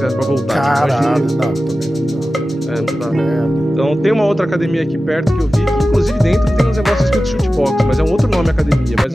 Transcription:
0.00 0.96 G#2 medium
0.00 5.23 B2 medium
0.00 0.98 G#3 medium
0.00 0.97 B3 medium
0.00 0.98 B3 medium
0.00 0.98 D#4 medium
0.00 0.98 F#4 medium
0.00 0.99 F#4 medium
0.00 1.00 A#4 medium
0.00 5.23 A#4 medium
0.00 0.76 C#5 loud
0.09 shaker soft
0.22 shaker medium
0.37 shaker medium
0.49 shaker medium
0.63 shaker medium
0.75 shaker medium
0.89 shaker medium
0.99 3.09 D#3 medium
0.99 5.23 G3 medium
0.99 3.10 C#4 medium
0.99 5.23 C#4 medium
0.99 5.23 E4 medium
0.99 3.11 E4 medium
0.99 shaker medium
1.04 3.12 G4 medium
1.04 3.13 A#4 medium
1.15 shaker soft
1.29 shaker medium
1.42 cross-stick medium
1.42 shaker medium
1.56 shaker medium
1.69 shaker medium
1.82 shaker loud
1.95 shaker medium
2.08 shaker medium
2.22 shaker medium
2.34 cross-stick medium
2.34 shaker medium
2.49 shaker medium
2.62 shaker medium
2.76 shaker medium
2.88 cross-stick medium
2.88 shaker loud
3.02 shaker medium
3.11 5.21 D#3 medium
3.11 5.22 C#4 medium
3.11 5.23 E4 medium
3.17 5.24 G4 medium
3.17 5.25 A#4 medium
5.27 5.50 G#1 loud
5.27 9.04 G#3 medium
5.27 9.04 B3 medium
5.27 9.04 D#4 medium
5.27 7.37 F#4 medium
5.27 5.40 F#4 loud
5.27 kick loud
5.27 shaker medium
5.40 shaker medium
5.53 5.88 G#1 loud
5.53 6.10 G#4 loud
5.53 shaker loud
5.67 cross-stick medium
5.67 shaker medium
5.80 kick loud
5.80 shaker medium
5.94 6.17 F#1 medium
5.94 shaker medium
6.06 6.89 D#5 loud
6.06 shaker loud
6.20 6.54 G#1 medium
6.20 shaker medium
6.33 kick loud
6.33 shaker medium
6.47 kick loud
6.47 shaker medium
6.59 6.82 B1 loud
6.59 cross-stick loud
6.59 shaker medium
6.74 shaker medium
6.86 7.16 C#5 loud
6.86 kick medium
6.86 clap medium
6.86 shaker medium
7.00 7.14 B1 medium
7.00 shaker medium
7.13 7.35 F#1 loud
7.13 7.43 B4 loud
7.13 cross-stick loud
7.13 shaker loud
7.27 shaker medium
7.39 7.67 F#4 loud
7.39 9.04 G#4 medium
7.39 kick loud
7.39 shaker medium
7.53 shaker medium
7.66 8.42 G#4 medium
7.66 shaker loud
7.80 8.13 G#1 loud
7.80 cross-stick loud
7.80 shaker medium
7.92 kick loud
7.92 shaker medium
8.07 shaker medium
8.19 8.64 G#1 loud
8.19 shaker loud
8.32 snare medium
8.32 shaker medium
8.45 kick loud
8.45 shaker medium
8.59 kick loud
8.59 shaker medium
8.71 8.95 B1 loud
8.71 cross-stick loud
8.71 shaker medium
8.86 shaker medium
8.99 9.04 G#1 medium
8.99 kick medium
8.99 clap loud
8.99 shaker medium

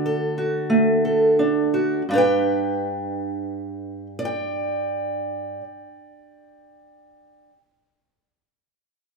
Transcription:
0.00 2.01 D3 medium
0.00 0.68 A3 medium
0.00 1.38 D4 soft
0.00 0.37 F#4 soft
0.00 2.11 F#5 medium
0.06 1.04 A4 soft
0.38 1.73 F#4 soft
0.70 2.01 A3 medium
1.05 2.02 A4 soft
1.39 2.02 D4 medium
1.74 2.01 F#4 soft
2.09 5.59 G2 medium
2.09 5.61 D4 medium
2.13 5.63 G4 soft
2.13 4.18 B4 soft
2.18 4.06 G5 medium
4.19 7.50 D5 medium
4.25 7.56 G5 medium

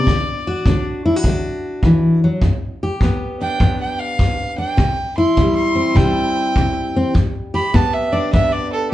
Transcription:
0.00 0.68 D4 medium
0.00 0.83 D5 loud
0.07 0.63 D3 medium
0.07 kick medium
0.47 1.05 F#4 medium
0.66 1.21 D3 medium
0.66 1.25 D4 medium
0.66 kick medium
1.05 1.16 E4 medium
1.16 2.43 F#4 medium
1.24 1.80 D3 medium
1.24 kick medium
1.28 2.41 D4 medium
1.83 2.23 E3 medium
1.83 kick medium
2.24 2.43 F#3 medium
2.42 2.97 G2 medium
2.42 kick medium
2.83 5.17 G4 medium
3.01 3.57 G2 medium
3.01 3.60 B3 medium
3.01 kick medium
3.41 4.57 D4 medium
3.41 3.78 G5 medium
3.60 4.15 G2 medium
3.60 4.76 B3 medium
3.60 kick medium
3.80 4.01 G5 medium
3.99 4.56 F5 medium
4.19 4.74 G2 medium
4.19 kick medium
4.58 4.76 D4 soft
4.58 5.15 G5 medium
4.77 5.33 C3 medium
4.77 kick medium
5.17 7.15 E4 medium
5.17 5.55 C6 medium
5.37 5.92 C3 medium
5.37 5.95 G3 medium
5.37 kick medium
5.55 5.98 C6 medium
5.75 6.94 C4 medium
5.95 6.50 C3 medium
5.95 7.74 G3 medium
5.95 7.11 G5 loud
5.95 kick medium
6.56 7.11 C3 medium
6.56 kick medium
6.96 7.13 C4 medium
7.14 7.70 G2 medium
7.14 kick medium
7.54 8.94 G4 medium
7.54 7.77 B5 medium
7.74 8.29 G2 medium
7.74 8.33 B3 medium
7.74 7.95 A5 medium
7.74 kick medium
7.93 8.14 E5 medium
8.13 8.94 D4 medium
8.13 8.32 D5 medium
8.33 8.88 G2 medium
8.33 8.94 B3 medium
8.33 8.53 E5 medium
8.33 kick medium
8.52 8.71 D5 medium
8.72 8.90 A4 medium
8.90 8.94 G4 loud

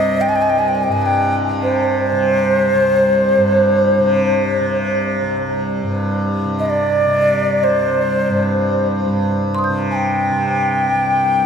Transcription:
0.00 0.27 C2 soft
0.00 0.88 G2 soft
0.00 1.52 C3 medium
0.00 0.23 D#5 medium
0.21 0.30 G5 medium
0.27 2.74 C2 medium
0.27 0.37 G#5 medium
0.36 0.43 G5 medium
0.42 0.51 G#5 medium
0.50 0.60 G5 medium
0.59 0.70 G#5 medium
0.68 0.76 G5 medium
0.75 0.85 G#5 medium
0.84 0.94 G5 medium
0.89 3.37 G2 soft
0.89 1.02 G#5 medium
1.02 1.07 G#5 medium
1.06 1.35 G5 medium
1.52 2.12 C3 soft
1.63 5.00 C5 medium
2.12 4.00 C3 medium
2.74 5.21 C2 medium
3.37 5.82 G2 medium
4.00 4.60 C3 medium
4.60 6.45 C3 medium
5.21 7.69 C2 soft
5.83 8.29 G2 soft
6.45 7.07 C3 soft
6.59 6.66 D#5 medium
6.66 7.65 D5 medium
6.66 6.71 D#5 medium
7.07 9.69 C3 medium
7.64 8.87 C5 medium
7.69 10.91 C2 soft
8.29 9.05 G2 soft
9.05 11.45 G2 soft
9.54 11.45 C6 medium
9.54 11.45 D#6 soft
9.64 11.45 G6 soft
9.69 10.31 C3 medium
9.91 9.96 G#5 medium
9.95 11.45 G5 medium
10.31 11.45 C3 soft
10.92 11.45 C2 soft

